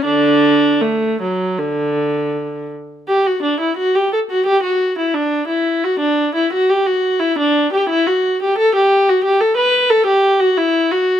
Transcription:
X:1
M:4/4
L:1/16
Q:1/4=87
K:D
V:1 name="Viola"
[D,D]4 A,2 F,2 D,6 z2 | [K:G] G F D E F G A F G F2 E D2 E2 | F D2 E F G F2 E D2 G E F2 G | A G2 F G A B2 A G2 F E2 F2 |]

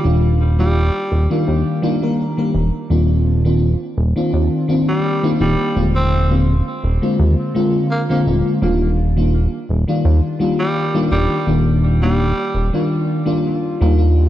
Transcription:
X:1
M:4/4
L:1/16
Q:"Swing 16ths" 1/4=84
K:Eb
V:1 name="FM electric piano"
[E,G,B,DF]3 [E,G,B,DF] z3 [E,G,B,DF]3 [E,G,B,DF] [E,G,B,DB] z [E,G,B,DB] z2 | [E,B,CDF]3 [E,B,CDF] z3 [E,B,CDF]3 [E,B,CDF]3 [E,B,CDF] [E,B,CDF]2 | [D,A,B,CF]3 [D,A,B,CF] z3 [D,A,B,CF]3 [D,A,B,CF]3 [D,A,B,CF] [D,A,B,CF]2 | [E,G,B,DF]3 [E,G,B,DF] z3 [E,G,B,DF]3 [E,G,B,DF]3 [E,G,B,DF] [E,G,B,DF]2 |
[E,G,B,DF]3 [E,G,B,DF] z3 [E,G,B,DF]3 [E,G,B,DF]3 [E,G,B,DF] [E,G,B,DF]2 |]
V:2 name="Tenor saxophone" clef=bass
z3 G,4 z8 z | z8 z3 G,2 z G,2 | z C2 z8 z B, B, z2 | z8 z3 G,2 z G,2 |
z3 G,4 z8 z |]
V:3 name="Analog synth bass" clef=bass
E,,,4- E,,, z E,,, z E,, z4 z E,,, z | E,,,4- E,,, z E,,, z E,, z4 z E,,, z | E,,,4- E,,, z E,,, z E,, z4 z E,,, z | E,,,4- E,,, z E,,, z E,, z4 z E,,, z |
E,,,4- E,,, z E,,, z6 E,,3 |]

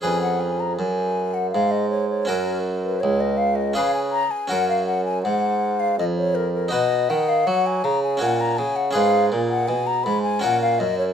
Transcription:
X:1
M:3/4
L:1/16
Q:1/4=81
K:F#
V:1 name="Flute"
g f g a g3 f e d c c | A3 B c d e d e g a g | f e f g f3 e d c A A | d2 f e f g a g f a g f |
e3 f g a b g f e d c |]
V:2 name="Harpsichord"
[CGB]12 | [CFA]8 [CGB]4 | [CFA]12 | [DFB]8 [CFc]4 |
[CGB]8 [CFA]4 |]
V:3 name="Harpsichord" clef=bass
E,,4 F,,4 G,,4 | F,,4 C,,4 C,2 z2 | F,,4 G,,4 E,,4 | B,,2 D,2 F,2 C,2 A,,2 C,2 |
G,,2 A,,2 B,,2 G,,2 A,,2 F,,2 |]
V:4 name="Bassoon" clef=bass
E,,4 F,,4 G,,4 | F,,4 C,,4 C,2 z2 | F,,4 G,,4 E,,4 | B,,2 D,2 F,2 C,2 A,,2 C,2 |
G,,2 A,,2 B,,2 G,,2 A,,2 F,,2 |]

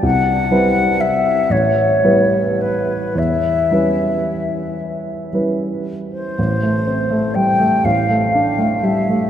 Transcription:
X:1
M:6/8
L:1/16
Q:3/8=40
K:Em
V:1 name="Flute"
f4 e2 ^c4 B2 | e6 z4 z c- | [K:Am] c4 g2 f4 e2 |]
V:2 name="Grand piano"
C,,2 [G,CEB]4 A,,,2 [G,B,EB]4 | E,,2 [G,^CEB]6 [G,CEB]4 | [K:Am] A,,, A, C A, G, A, A,,, A, D A, G, A, |]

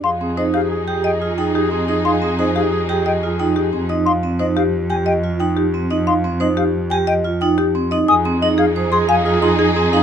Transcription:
X:1
M:6/4
L:1/8
Q:1/4=179
K:Fm
V:1 name="Flute"
c' z e f z2 g z4 z | c' z e f z2 g z4 z | c' z e f z a g z4 z | c' z e f z a g z4 z |
e' z e f z c' a z4 z |]
V:2 name="Marimba"
f z c G z g e z g G z e | f z c G z g e z g G z e | f z c G z g e z g G z e | f z c G z g e z g G z e |
a z e A z c' f z c' A z f |]
V:3 name="Clarinet"
A A A A A A A A A A A A | A A A A A A A A A A A z | z12 | z12 |
A A A A A A A A A A A A |]
V:4 name="String section"
[EA]12- | [EA]8- [EA]3 z | z12 | z12 |
[EA]12 |]
V:5 name="Vibraphone"
z C E z2 G z F E z C E | z C E z2 G z F E z C E | z C E z2 G z F E z C E | z C E z2 G z F E z C E |
z C E z c A z F E z C E |]
V:6 name="Cello" clef=bass
F,,12- | F,,12- | F,,12- | F,,12 |
F,,12 |]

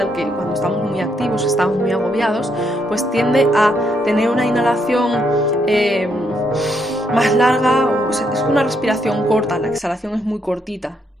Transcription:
X:1
M:5/4
L:1/8
Q:1/4=153
K:Ablyd
V:1 name="Harp"
[GAde]2 e2 d2 A2 G2 | d2 f2 d2 A2 G2 | d2 f2 d2 A2 G2 | d2 e2 d2 A2 G2 |
d2 e2 d2 A2 G2 |]
V:2 name="Marimba"
z D z B z C z A z B | z D z B z C z A z B | z D z B z C z A z B | z D z B z C z A z B |
z D z B z C z A z B |]
V:3 name="Alto flute"
C8- C z | D8- D2- | D8- D z | C8- C2- |
C8- C z |]
V:4 name="Grand piano" clef=bass
z A, D, E, D, z D, z E, B, | z A, D, F, z2 D, z F, B, | z A, D, F, z2 D, z F, B, | z A, D, E, z2 D, z E, B, |
z A, D, E, z2 D, z E, B, |]
V:5 name="Bassoon" clef=bass
A,,8- A,,2 | B,,8- B,,2- | B,,8- B,,2 | A,,8- A,,2- |
A,,8- A,,2 |]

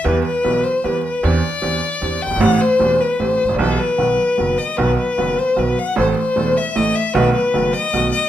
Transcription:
X:1
M:3/4
L:1/16
Q:1/4=152
K:Em
V:1 name="Violin"
B2 B4 c2 B2 B2 | d8- d2 g2 | f2 c4 B2 c4 | A2 B8 ^d2 |
B2 B4 c2 B2 f2 | c2 c4 e2 ^d2 e2 | B2 B4 ^d4 d2 |]
V:2 name="Grand piano" clef=bass
[E,,E,G,B,G]2 z2 [B,,,B,,E,G,B,G]2 z2 [E,,E,G,B,G]2 z2 | [E,,E,CDG]2 z2 [E,,E,CDG]2 z2 [E,,E,CDG]2 z/2 F,,,/2 G,,,/2 ^G,,,/2 | [A,,,A,,E,A,CG]2 z2 [E,,,E,,E,A,CG]2 z2 [A,,,A,,E,A,CG]2 z/2 ^G,,,/2 A,,,/2 ^A,,,/2 | [B,,,B,,E,G,B,G]2 z2 [B,,,B,,^D,F,B,F]2 z2 [F,,,F,,D,F,B,F]2 z2 |
[B,,,B,,^D,F,B,F]2 z2 [F,,,F,,D,F,B,F]2 z2 [B,,,B,,D,F,B,F]2 z2 | [A,,,A,,E,A,CA]2 z2 [E,,,E,,E,A,CA]2 z2 [A,,,A,,E,A,CA]2 z2 | [B,,,B,,^D,A,B,F]2 z2 [F,,,F,,D,A,B,F]2 z2 [B,,,B,,D,A,B,F]2 z2 |]
V:3 name="Upright bass" clef=bass
E,,3/2 z2 z/2 B,,,3/2 z2 z/2 E,,3/2 z2 z/2 | E,,3/2 z2 z/2 E,,3/2 z2 z/2 E,,3/2 z F,,,/2 G,,,/2 ^G,,,/2 | A,,,3/2 z2 z/2 E,,,3/2 z2 z/2 A,,,3/2 z ^G,,,/2 A,,,/2 ^A,,,/2 | B,,,3/2 z2 z/2 B,,,3/2 z2 z/2 F,,,3/2 z2 z/2 |
B,,,3/2 z2 z/2 F,,,3/2 z2 z/2 B,,,3/2 z2 z/2 | A,,,3/2 z2 z/2 E,,,3/2 z2 z/2 A,,,3/2 z2 z/2 | B,,,3/2 z2 z/2 F,,,3/2 z2 z/2 B,,,3/2 z2 z/2 |]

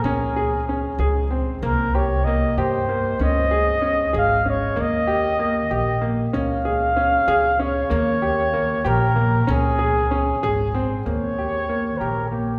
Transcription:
X:1
M:5/8
L:1/8
Q:1/4=95
K:Dblyd
V:1 name="Flugelhorn"
A4 z | B d e c2 | e3 f d | e3 e z |
f4 d- | d3 B2 | A4 z | d3 B G |]
V:2 name="Grand piano"
D A D A C | B, G B, G B, | D A D A D | B, G B, G B, |
D A D A D | B, G B, G B, | D A D A C | B, G B, G B, |]
V:3 name="Upright bass" clef=bass
D,,3 D,,2 | C,,3 G,,2 | D,,3 A,,,2 | E,,3 B,,,2 |
D,,3 D,,2 | E,,3 B,,,2 | D,,3 A,,,2 | E,,3 B,,,2 |]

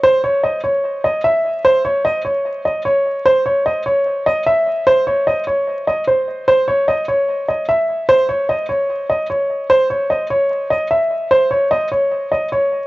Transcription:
X:1
M:4/4
L:1/8
Q:1/4=149
K:C#m
V:1 name="Grand piano"
^B c d c2 d e2 | ^B c d c2 d c2 | ^B c d c2 d e2 | ^B c d c2 d B2 |
^B c d c2 d e2 | ^B c d c2 d c2 | ^B c d c2 d e2 | ^B c d c2 d c2 |]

